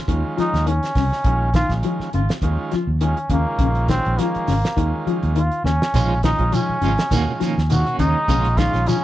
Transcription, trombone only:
0.39 0.69 D#4 loud
0.68 1.55 C#4 medium
1.55 1.73 F4 medium
3.03 3.29 C#4 medium
3.32 3.86 A#3 medium
3.90 4.21 C4 loud
4.20 5.07 A#3 medium
5.37 5.64 F4 medium
5.65 6.20 C#4 medium
6.24 6.56 D#4 loud
6.54 7.41 C#4 medium
7.71 7.98 F#4 medium
8.00 8.59 D#4 loud
8.57 8.90 F4 loud
8.88 9.03 C#4 medium

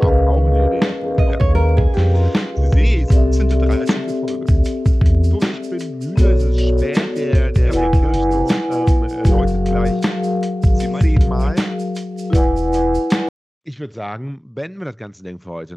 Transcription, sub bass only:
0.03 0.67 C#2 loud
1.42 1.87 D#2 medium
1.97 2.28 F2 medium
2.57 2.70 C#2 medium
2.73 3.05 B1 medium
3.11 3.75 C2 loud
4.50 4.62 D2 medium
5.02 5.34 E2 medium
6.18 6.82 B1 loud
7.56 7.70 B1 medium
7.73 8.04 E1 loud
8.12 8.43 F#1 medium
9.26 9.90 F#1 loud
10.64 10.77 G#1 medium
11.17 11.49 A#1 medium
12.34 12.98 E1 loud

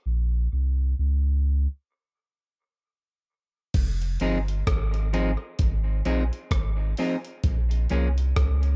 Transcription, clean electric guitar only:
4.21 4.38 F3 medium
4.21 4.38 C4 medium
4.21 4.38 D#4 loud
4.21 4.38 G#4 medium
5.13 5.30 F3 medium
5.13 5.30 C4 medium
5.13 5.30 D#4 medium
5.13 5.30 G#4 medium
6.05 6.22 F3 medium
6.05 6.22 C4 medium
6.05 6.23 D#4 medium
6.05 6.23 G#4 medium
6.99 7.15 F3 medium
6.99 7.15 C4 medium
6.99 7.15 D#4 medium
6.99 7.16 G#4 medium
7.90 8.07 F3 medium
7.90 8.07 A#3 medium
7.90 8.07 C#4 medium
7.90 8.08 G#4 medium

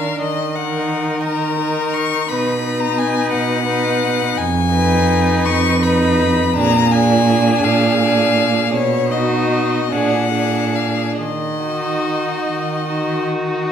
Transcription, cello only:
0.21 1.12 D#3 soft
1.25 2.17 D#3 soft
2.30 3.20 B2 soft
3.33 4.25 B2 medium
4.38 5.32 F2 medium
5.45 6.42 F2 medium
6.56 7.52 A#2 medium
7.64 8.60 A#2 medium
8.73 9.77 B2 medium
9.92 11.03 A#2 soft
11.20 12.32 D#3 soft
12.47 13.59 D#3 soft

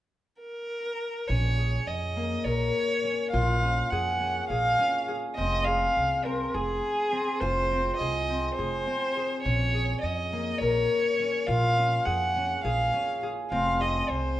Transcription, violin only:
0.40 1.29 A#4 medium
1.28 1.88 C#5 medium
1.87 2.46 D#5 medium
2.44 3.30 C#5 medium
3.31 3.91 F5 medium
3.90 4.48 F#5 medium
4.49 5.11 F5 medium
5.35 5.66 D#5 medium
5.65 6.26 F5 medium
6.25 6.55 A#4 medium
6.54 7.41 G#4 medium
7.40 7.96 C5 medium
7.96 8.52 D#5 medium
8.54 9.40 C5 medium
9.42 9.98 C#5 medium
10.01 10.60 D#5 medium
10.58 11.48 C#5 medium
11.47 12.07 F5 medium
12.05 12.63 F#5 medium
12.63 13.26 F5 medium
13.51 13.82 F5 medium
13.81 14.11 D#5 medium
14.10 14.40 C5 medium

